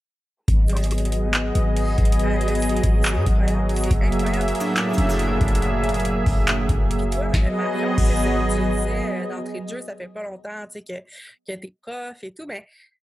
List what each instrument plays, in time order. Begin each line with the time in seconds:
0.48 808-style bass G#1, analog synth pad F#3 B3 G#4 D#5, kick, closed hi-hat
0.69 closed hi-hat
0.77 closed hi-hat
0.84 closed hi-hat
0.91 closed hi-hat
0.98 closed hi-hat
1.05 closed hi-hat
1.12 closed hi-hat
1.34 clap, closed hi-hat
1.55 808-style bass G#1, closed hi-hat
1.77 closed hi-hat
1.98 808-style bass G#1, kick, closed hi-hat
2.05 closed hi-hat
2.12 closed hi-hat
2.19 closed hi-hat
2.41 closed hi-hat
2.48 closed hi-hat
2.55 closed hi-hat
2.62 closed hi-hat
2.69 closed hi-hat
2.76 closed hi-hat
2.83 808-style bass G#1, kick, closed hi-hat
3.05 clap, closed hi-hat
3.16 808-style bass G#2
3.26 808-style bass G#1, kick, closed hi-hat
3.48 closed hi-hat
3.69 closed hi-hat
3.76 closed hi-hat
3.84 closed hi-hat
3.91 808-style bass F#1, analog synth pad A#3 G#4 E5, kick, closed hi-hat
4.12 closed hi-hat
4.19 closed hi-hat
4.26 closed hi-hat
4.34 closed hi-hat
4.41 closed hi-hat
4.48 closed hi-hat
4.55 closed hi-hat
4.76 clap, closed hi-hat
4.98 808-style bass F#1, closed hi-hat
5.19 closed hi-hat
5.41 808-style bass F#1, kick, closed hi-hat
5.48 closed hi-hat
5.55 closed hi-hat
5.62 closed hi-hat
5.84 closed hi-hat
5.89 closed hi-hat
5.94 closed hi-hat
6.00 closed hi-hat
6.05 closed hi-hat
6.26 808-style bass F#1, kick, open hi-hat
6.48 clap, closed hi-hat
6.69 808-style bass F#1, kick, closed hi-hat
6.91 closed hi-hat
7.12 closed hi-hat
7.33 808-style bass G#1, analog synth pad F#3 B3 G#4 D#5, kick, snare
7.98 808-style bass G#1, kick, crash